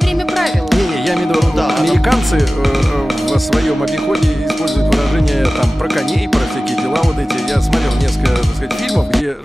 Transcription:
0.00 0.18 G#1 loud
0.00 9.22 G#3 medium
0.00 8.40 D#4 medium
0.00 2.81 F#5 medium
0.00 kick loud
0.00 closed hi-hat medium
0.29 cross-stick medium
0.36 closed hi-hat medium
0.46 tambourine medium
0.54 kick medium
0.72 0.81 G#1 medium
0.72 snare loud
0.72 closed hi-hat medium
0.89 cross-stick soft
1.06 closed hi-hat medium
1.17 cross-stick soft
1.34 cross-stick medium
1.42 1.58 G#1 loud
1.42 kick loud
1.42 closed hi-hat medium
1.70 cross-stick medium
1.77 closed hi-hat medium
1.87 tambourine medium
1.94 2.49 G#1 medium
1.94 kick medium
2.12 snare loud
2.12 closed hi-hat medium
2.22 cross-stick soft
2.40 kick loud
2.40 closed hi-hat soft
2.47 2.66 F#1 loud
2.47 closed hi-hat medium
2.65 2.81 G#1 medium
2.65 kick medium
2.65 cross-stick medium
2.75 cross-stick medium
2.80 2.99 G#1 loud
2.80 5.62 D#5 medium
2.80 kick loud
2.80 cross-stick medium
2.80 closed hi-hat medium
2.86 cross-stick soft
3.10 cross-stick medium
3.18 closed hi-hat medium
3.28 tambourine medium
3.35 kick medium
3.53 3.62 G#1 medium
3.53 snare loud
3.53 closed hi-hat medium
3.88 closed hi-hat medium
3.98 cross-stick soft
4.15 cross-stick medium
4.22 4.39 G#1 loud
4.22 kick loud
4.22 closed hi-hat medium
4.50 cross-stick medium
4.57 closed hi-hat medium
4.67 tambourine medium
4.75 5.44 G#1 loud
4.92 snare loud
4.92 closed hi-hat medium
5.06 cross-stick soft
5.20 kick loud
5.28 closed hi-hat medium
5.45 kick medium
5.45 cross-stick medium
5.48 cross-stick medium
5.51 cross-stick soft
5.55 cross-stick medium
5.57 cross-stick soft
5.60 5.79 G#1 loud
5.60 8.43 F#5 medium
5.60 kick loud
5.60 cross-stick soft
5.60 closed hi-hat medium
5.90 cross-stick medium
5.98 closed hi-hat medium
6.08 tambourine medium
6.15 kick medium
6.33 6.42 G#1 medium
6.33 snare loud
6.33 closed hi-hat medium
6.50 cross-stick soft
6.68 closed hi-hat medium
6.78 cross-stick medium
6.96 cross-stick medium
7.03 7.19 G#1 loud
7.03 kick loud
7.03 closed hi-hat medium
7.30 cross-stick medium
7.38 closed hi-hat medium
7.48 tambourine medium
7.56 8.27 G#1 medium
7.56 kick medium
7.73 snare loud
7.73 closed hi-hat medium
7.83 cross-stick soft
7.91 tambourine soft
8.01 kick loud
8.01 closed hi-hat soft
8.08 closed hi-hat medium
8.26 8.37 B1 medium
8.26 kick medium
8.26 cross-stick medium
8.26 closed hi-hat soft
8.36 8.43 F#1 medium
8.36 cross-stick medium
8.36 tambourine soft
8.43 8.60 G#1 loud
8.43 9.22 C#4 medium
8.43 9.22 D#5 medium
8.43 kick loud
8.43 closed hi-hat medium
8.71 cross-stick medium
8.79 closed hi-hat medium
8.88 tambourine medium
8.96 kick medium
9.14 9.22 G#1 medium
9.14 snare loud
9.14 closed hi-hat medium

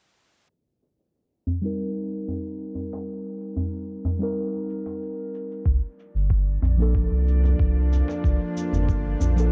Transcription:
0.50 shaker soft
0.82 shaker medium
0.99 shaker soft
1.15 shaker soft
1.47 djembe bass medium
1.47 shaker medium
1.61 4.16 G3 medium
1.61 4.17 C4 medium
1.61 4.18 D#4 medium
1.61 shaker soft
1.65 4.18 A#4 medium
1.79 shaker soft
2.11 shaker medium
2.28 djembe tone medium
2.28 shaker soft
2.44 shaker soft
2.75 djembe tone medium
2.75 shaker medium
2.93 djembe slap medium
2.93 shaker soft
3.08 shaker soft
3.40 shaker medium
3.56 djembe bass medium
3.56 shaker soft
3.73 shaker soft
4.05 djembe tone medium
4.05 djembe bass medium
4.05 shaker medium
4.19 5.63 G3 medium
4.19 5.63 C4 medium
4.19 5.64 D#4 medium
4.19 djembe slap soft
4.19 shaker soft
4.23 5.65 A#4 medium
4.37 shaker soft
4.69 shaker medium
4.86 djembe slap soft
4.86 shaker soft
5.02 shaker soft
5.34 shaker medium
5.51 shaker soft
5.65 5.79 C2 medium
5.65 9.51 F3 medium
5.65 9.51 A#3 medium
5.65 9.51 D4 medium
5.65 9.51 F4 medium
5.65 8.21 D5 medium
5.65 kick loud
5.65 shaker soft
5.99 shaker medium
6.15 6.57 G1 medium
6.15 shaker soft
6.30 kick loud
6.30 shaker soft
6.62 7.05 A#1 loud
6.62 djembe bass medium
6.62 shaker medium
6.77 9.32 F3 medium
6.77 9.33 A#3 medium
6.77 9.34 D4 medium
6.77 shaker soft
6.82 9.35 A4 medium
6.95 kick medium
6.95 shaker soft
7.11 7.54 C2 medium
7.28 shaker medium
7.44 djembe tone medium
7.44 shaker soft
7.59 8.03 C2 medium
7.59 kick loud
7.59 shaker soft
7.92 djembe tone medium
7.92 shaker medium
8.08 djembe slap medium
8.08 shaker soft
8.24 8.37 C2 medium
8.24 9.51 C5 medium
8.24 kick loud
8.24 shaker soft
8.56 djembe tone soft
8.56 shaker medium
8.73 9.15 G1 medium
8.73 djembe bass medium
8.73 shaker soft
8.89 kick loud
8.89 shaker soft
9.20 9.51 A#1 medium
9.20 djembe tone medium
9.20 djembe bass medium
9.20 shaker medium
9.36 9.51 F3 medium
9.36 9.51 A#3 medium
9.36 9.51 D4 medium
9.36 9.51 A4 medium
9.36 djembe slap soft
9.36 shaker soft

